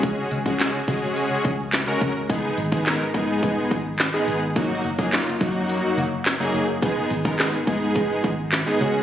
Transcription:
<<
  \new Staff \with { instrumentName = "Analog polysynth" } { \time 4/4 \key gis \minor \tempo 4 = 106 <gis cis' fis' gis'>8 r16 <gis cis' fis' gis'>16 <gis cis' fis' gis'>16 r16 <gis cis' fis' gis'>4 r8. <gis cis' fis' ais'>8 r16 | <gis b dis' gis'>8 r16 <gis b dis' gis'>16 <gis b dis' ais'>16 r16 <gis b dis' gis'>4 r8. <gis b dis' gis'>8 r16 | <fis ais dis' fis'>8 r16 <fis ais dis' gis'>16 <fis ais dis' eis'>16 r16 <fis ais dis' fis'>4 r8. <fis ais dis' gis'>8 r16 | <gis b dis' gis'>8 r16 <gis b dis' ais'>16 <gis b dis' gis'>16 r16 <gis b dis' gis'>4 r8. <gis b dis' gis'>16 <gis cis' fis' gis'>8 | }
  \new Staff \with { instrumentName = "Fingered electric bass" } { \clef bass \time 4/4 \key gis \minor cis,8 cis,4 cis4 cis,4 cis,8~ | cis,8 gis,,4 gis,4 gis,,4 gis,,8~ | gis,,8 fis,,4 fis,4 fis,,4 fis,,8~ | fis,,8 gis,,4 gis,4 gis,,4 cis,8 | }
  \new DrumStaff \with { instrumentName = "Drums" } \drummode { \time 4/4 <hh bd>8 hh16 bd16 <hc hh sn>8 <hh bd>8 hh8 <hh bd>8 <hc hh sn>8 <hh bd>8 | <hh bd>8 hh16 bd16 <hc hh sn>8 <hh bd>8 <hh bd>8 <hh bd>8 <hc hh sn>8 hh8 | <hh bd>8 hh16 bd16 <hc hh sn>8 <hh bd>8 hh8 hh8 <hc hh sn>8 hh8 | <hh bd>8 hh16 bd16 <hc hh sn>8 <hh bd>8 <hh bd>8 <hh bd>8 <hc hh sn>8 hh8 | }
>>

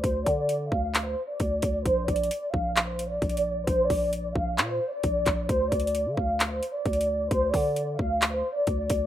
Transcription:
<<
  \new Staff \with { instrumentName = "Violin section" } { \time 4/4 \key d \minor \tempo 4 = 132 c''8 d''4 f''8. c''8 d''4~ d''16 | c''8 d''4 f''8. c''8 d''4~ d''16 | c''8 d''4 f''8. c''8 d''4~ d''16 | c''8 d''4 f''8. c''8 d''4~ d''16 |
c''8 d''4 f''8. c''8 d''4~ d''16 | }
  \new Staff \with { instrumentName = "808-style bass" } { \clef bass \time 4/4 \key d \minor d,8 d4 d,4 r8 d,8 d,8 | bes,,8 bes,,8 r8 bes,,4. bes,,4 | bes,,8 bes,,4 bes,,8 bes,8 r8 bes,,8 bes,,8 | d,8 d,8. d16 d,4 r8 d,4 |
d,8 d4 d,4 r8 d,8 d,8 | }
  \new DrumStaff \with { instrumentName = "Drums" } \drummode { \time 4/4 <hh bd>8 <hh bd>8 hh8 bd8 <hc hh>4 <hh bd>8 <hh bd>8 | \tuplet 3/2 { <hh bd>16 r16 r16 <hh bd>16 hh16 hh16 } hh8 bd8 <hc hh>8 hh8 \tuplet 3/2 { <hh bd>16 hh16 hh16 r16 r16 r16 } | <hh bd>8 <hho bd>8 hh8 bd8 <hc hh>4 <hh bd>8 <hc hh bd>8 | \tuplet 3/2 { <hh bd>16 r16 r16 <hh bd>16 hh16 hh16 } hh8 bd8 <hc hh>8 hh8 \tuplet 3/2 { <hh bd>16 hh16 hh16 r16 r16 r16 } |
<hh bd>8 <hho bd>8 hh8 bd8 <hc hh>4 <hh bd>8 <hh bd>8 | }
>>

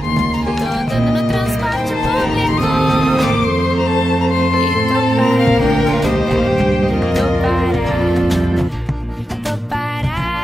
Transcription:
<<
  \new Staff \with { instrumentName = "Violin" } { \time 4/4 \key ees \major \tempo 4 = 139 c'''8. bes''16 aes''8 g''8 ees''2 | \key bes \major g''8 a''8 bes''8. c'''16 ees'''4. d'''8 | c'''8. bes''16 a''8. bes''16 c'''4. a''8 | bes''8 f''8 g''8. f''16 ees''8. f''16 g''8. ees''16 |
ees''4 d''2~ d''8 r8 | }
  \new Staff \with { instrumentName = "Violin" } { \time 4/4 \key ees \major r4 g'4 r4 g'4 | \key bes \major c''4 g'4 g'4 c''4~ | c''2 c''8 a'4. | bes'2 c''2 |
bes'2 a'4. r8 | }
  \new Staff \with { instrumentName = "Viola" } { \time 4/4 \key ees \major r4 bes4 r4 bes4 | \key bes \major ees'2 c'4 c'8 bes8 | a2 a4 c'4~ | c'4 d'4 g'2 |
f'2 f'4. r8 | }
  \new Staff \with { instrumentName = "Cello" } { \clef bass \time 4/4 \key ees \major ees,4 r4 bes,4 r4 | \key bes \major ees,1 | f,2. a,4 | bes,4 d,4 ees,4 g,4 |
f,2 f,4. r8 | }
>>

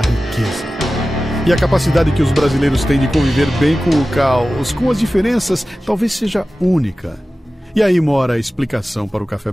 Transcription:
<<
  \new Staff \with { instrumentName = "Transistor combo organ" } { \time 4/4 \key f \major \tempo 4 = 77 << { g'1 | c''1 | bes'1 | } \\ { f'1~ | f'1~ | f'1 | } >> }
  \new Staff \with { instrumentName = "Transistor combo organ" } { \time 4/4 \key f \major <a d'>1 | <f c'>1~ | <f c'>1 | }
  \new Staff \with { instrumentName = "Overdriven electric guitar" } { \clef bass \time 4/4 \key f \major r4 d,4 c8 g,8 d,8 d,8 | f,4 g,4 d8 f,8 r4 | d8 f,8 c4 f,4 d,4 | }
  \new Staff \with { instrumentName = "Fingered electric bass" } { \clef bass \time 4/4 \key f \major r4 d,,4 c,8 g,,8 d,,8 d,,8 | f,,4 g,,4 d,8 f,,8 r4 | d,8 f,,8 c,4 f,,4 d,,4 | }
  \new DrumStaff \with { instrumentName = "Drums" } \drummode { \time 4/4 <bd rb>8 sn8 <rb sn>4 <bd rb>8 bd8 <rb sn>8 bd8 | <cymc bd>8 sn8 <rb sn>16 sn8. <bd rb>8 bd8 <rb sn>4 | <bd rb>8 bd8 <rb sn>16 sn8. <bd rb>4 sn8 sn16 sn16 | }
>>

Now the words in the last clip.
riqueza. E a capacidade que os brasileiros têm de conviver bem com o caos, com as diferenças, talvez seja única. E aí mora a explicação para o Café